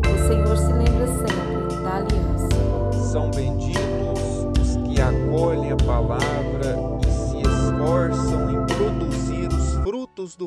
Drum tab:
HH |xxxxxx|xxxxxx|xxxxxx|xxxxxx|
SD |---r--|---rr-|---r--|---rr-|
BD |o-o--o|o----o|o-o--o|o-----|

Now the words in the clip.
O Senhor se lembra sempre da aliança. São benditos os que acolhem a palavra e se esforçam em produzir os frutos do